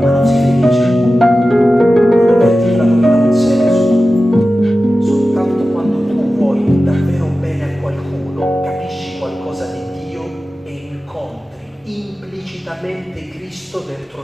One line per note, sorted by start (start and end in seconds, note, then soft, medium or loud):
0.00 0.59 F#2 soft
0.00 0.02 C#3 soft
0.00 0.34 C#3 soft
0.00 0.23 A#3 soft
0.00 0.65 C#4 soft
0.00 0.65 F#4 soft
0.00 0.02 C#5 medium
0.00 0.62 C#5 medium
0.00 0.63 D#5 medium
0.00 0.65 F5 medium
0.23 0.55 A#3 soft
0.43 0.63 C#3 soft
0.63 2.39 B2 medium
0.63 1.22 D#5 medium
0.84 1.15 F#3 soft
1.03 1.35 A#3 soft
1.21 1.54 B3 medium
1.21 1.52 F5 medium
1.42 1.74 F#4 medium
1.50 1.81 G#4 medium
1.61 1.94 B3 soft
1.80 2.14 F#3 soft
1.80 1.96 A#4 medium
1.96 2.12 G#4 medium
2.02 2.34 A#3 medium
2.12 2.27 A#4 medium
2.23 2.43 F#3 soft
2.28 2.43 B4 medium
2.41 4.31 A#2 medium
2.41 3.03 C#5 medium
2.63 2.95 F#3 soft
2.83 3.16 A#3 soft
3.03 3.38 C#4 soft
3.03 3.58 D#5 medium
3.25 3.59 F#4 soft
3.47 3.81 C#4 soft
3.59 3.67 D#5 medium
3.67 4.03 F#3 soft
3.67 4.35 C#5 medium
3.91 4.27 A#3 soft
4.10 4.34 F#3 soft
4.33 6.63 G#2 soft
4.33 5.07 A#4 medium
4.58 4.98 G#3 soft
4.83 5.23 B3 soft
5.07 5.49 C#4 soft
5.07 5.85 G#4 soft
5.33 5.74 F#4 soft
5.59 6.02 C#4 soft
5.85 6.28 G#3 soft
6.12 6.56 B3 soft
6.40 6.68 G#3 soft
6.67 11.24 F#2 soft
6.67 11.24 C#3 soft
8.38 12.95 A#4 soft
8.38 12.96 C#5 soft
8.38 12.99 F#5 soft